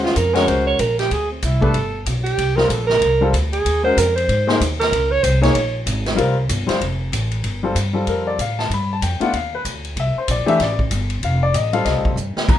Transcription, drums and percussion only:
0.05 snare
0.16 kick, hi-hat pedal, ride
0.35 snare, ride
0.48 kick, ride
0.79 kick, hi-hat pedal, ride
0.99 snare, ride
1.11 kick, ride
1.42 kick, hi-hat pedal, ride
1.62 kick
1.74 kick, ride
2.06 kick, hi-hat pedal, ride
2.26 ride
2.38 kick, ride
2.58 snare
2.70 kick, hi-hat pedal, ride
2.90 snare
3.01 kick, ride
3.33 kick, hi-hat pedal, ride
3.53 ride
3.65 kick, ride
3.97 kick, hi-hat pedal, ride
4.17 ride
4.29 kick, ride
4.49 snare
4.61 kick, hi-hat pedal, ride
4.81 snare, ride
4.92 kick, ride
5.24 kick, hi-hat pedal, ride
5.43 snare, ride
5.55 kick, ride
5.87 kick, hi-hat pedal, ride
6.06 snare, ride
6.18 kick, ride
6.49 kick, hi-hat pedal, ride
6.69 snare, ride
6.81 kick, ride
7.12 kick, hi-hat pedal, ride
7.32 ride
7.44 kick, ride
7.75 kick, hi-hat pedal, ride
8.07 kick, ride
8.39 kick, hi-hat pedal, ride
8.59 snare
8.70 kick, ride
9.02 kick, hi-hat pedal, ride
9.21 ride
9.33 kick, ride
9.65 kick, hi-hat pedal, ride
9.85 ride
9.96 kick, ride
10.28 kick, hi-hat pedal, ride
10.48 ride
10.60 kick, snare, ride
10.79 kick
10.91 kick, hi-hat pedal, ride
11.10 ride
11.23 kick, ride
11.54 kick, hi-hat pedal, ride
11.73 ride
11.86 kick, snare, ride
12.05 kick
12.17 hi-hat pedal
12.37 snare
12.49 kick, crash

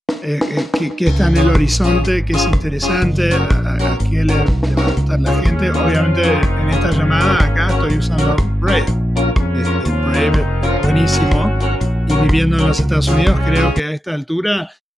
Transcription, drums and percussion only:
0.09 snare
0.41 snare
0.57 snare
0.74 snare
1.06 crash
1.36 closed hi-hat, tambourine
1.55 kick, cross-stick, closed hi-hat
1.84 closed hi-hat, tambourine
2.05 closed hi-hat
2.34 closed hi-hat, tambourine
2.53 kick, cross-stick, closed hi-hat
2.83 open hi-hat, tambourine
3.02 closed hi-hat
3.31 closed hi-hat, tambourine
3.50 kick, cross-stick, closed hi-hat
3.79 closed hi-hat, tambourine
4.00 closed hi-hat
4.29 closed hi-hat, tambourine
4.48 kick, snare
4.63 snare
4.77 snare, tambourine
4.87 snare
4.97 closed hi-hat
5.26 closed hi-hat
5.45 kick, cross-stick, closed hi-hat
5.74 closed hi-hat
5.95 closed hi-hat
6.23 closed hi-hat
6.43 kick, cross-stick, closed hi-hat
6.72 closed hi-hat
6.92 closed hi-hat
7.21 closed hi-hat
7.40 kick, cross-stick, closed hi-hat
7.69 closed hi-hat
7.90 closed hi-hat
8.18 closed hi-hat
8.38 kick, cross-stick, closed hi-hat
8.68 closed hi-hat
8.87 closed hi-hat
9.17 closed hi-hat
9.36 kick, cross-stick, closed hi-hat
9.65 closed hi-hat
9.85 closed hi-hat
10.14 closed hi-hat
10.34 kick, cross-stick, closed hi-hat
10.63 closed hi-hat
10.83 closed hi-hat
11.12 closed hi-hat
11.31 kick, cross-stick, closed hi-hat
11.60 closed hi-hat
11.81 closed hi-hat
12.10 closed hi-hat
12.29 kick, cross-stick, closed hi-hat
12.59 closed hi-hat
12.78 closed hi-hat
13.07 closed hi-hat, tambourine
13.27 kick, cross-stick, closed hi-hat
13.55 closed hi-hat, tambourine
13.76 closed hi-hat

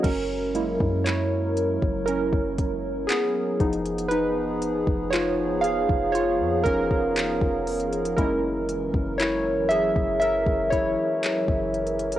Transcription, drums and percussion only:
0.04 kick, closed hi-hat, crash
0.55 closed hi-hat
0.80 kick
1.06 clap, closed hi-hat
1.57 closed hi-hat
1.82 kick
2.08 closed hi-hat
2.33 kick
2.58 kick, closed hi-hat
3.09 clap, closed hi-hat
3.60 kick, closed hi-hat
3.73 closed hi-hat
3.86 closed hi-hat
3.98 closed hi-hat
4.11 closed hi-hat
4.62 closed hi-hat
4.87 kick
5.13 clap, closed hi-hat
5.64 closed hi-hat
5.89 kick
6.15 closed hi-hat
6.66 kick, closed hi-hat
6.91 kick
7.16 clap, closed hi-hat
7.41 kick
7.67 closed hi-hat, open hi-hat
7.80 closed hi-hat
7.93 closed hi-hat
8.05 closed hi-hat
8.18 kick, closed hi-hat
8.69 closed hi-hat
8.94 kick
9.20 clap, closed hi-hat
9.71 closed hi-hat
9.96 kick
10.22 closed hi-hat
10.46 kick
10.72 kick, closed hi-hat
11.23 clap, closed hi-hat
11.48 kick
11.74 closed hi-hat
11.87 closed hi-hat
11.99 closed hi-hat
12.12 closed hi-hat

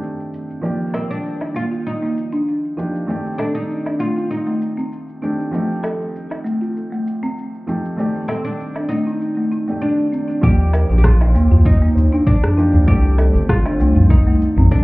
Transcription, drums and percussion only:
0.03 shaker
0.20 shaker
0.34 shaker
0.50 shaker
0.64 shaker
0.81 shaker
0.94 low woodblock, shaker
1.12 shaker
1.25 shaker
1.41 low woodblock, shaker
1.56 shaker
1.73 shaker
1.87 shaker
2.04 shaker
2.17 shaker
2.34 shaker
2.48 shaker
2.65 shaker
2.79 shaker
2.95 shaker
3.09 shaker
3.26 shaker
3.39 low woodblock, shaker
3.57 shaker
3.70 shaker
3.86 low woodblock, shaker
4.01 shaker
4.18 shaker
4.31 shaker
4.48 shaker
4.62 shaker
4.79 shaker
4.92 shaker
5.09 shaker
5.23 shaker
5.40 shaker
5.54 shaker
5.71 shaker
5.84 low woodblock, shaker
6.02 shaker
6.16 shaker
6.31 low woodblock, shaker
6.46 shaker
6.63 shaker
6.77 shaker
6.93 shaker
7.07 shaker
7.24 shaker
7.38 shaker
7.55 shaker
7.68 shaker
7.85 shaker
7.99 shaker
8.16 shaker
8.29 low woodblock, shaker
8.46 shaker
8.60 shaker
8.76 low woodblock, shaker
8.91 shaker
9.08 shaker
9.21 shaker
9.38 shaker
9.52 shaker
9.69 shaker
9.82 shaker
9.99 shaker
10.13 shaker
10.30 shaker
10.43 kick, shaker
10.60 shaker
10.73 tabla tin, low woodblock, shaker
10.91 tabla na, shaker
11.04 kick, cross-stick, shaker
11.21 tabla na, low woodblock, shaker
11.35 tabla na, shaker
11.52 tabla ge, shaker
11.65 kick, shaker
11.83 shaker
11.95 tabla tin, shaker
12.14 tabla na, shaker
12.27 kick, shaker
12.44 cross-stick, tabla ge, shaker
12.59 shaker
12.74 tabla tin, shaker
12.88 kick, shaker
13.06 shaker
13.18 tabla tin, low woodblock, shaker
13.35 tabla na, shaker
13.49 kick, cross-stick, shaker
13.65 tabla na, low woodblock, shaker
13.80 tabla na, shaker
13.97 tabla ge, shaker
14.10 kick, shaker
14.28 shaker
14.42 shaker
14.57 tabla tin, tabla ge, shaker
14.72 kick, tabla tin, shaker

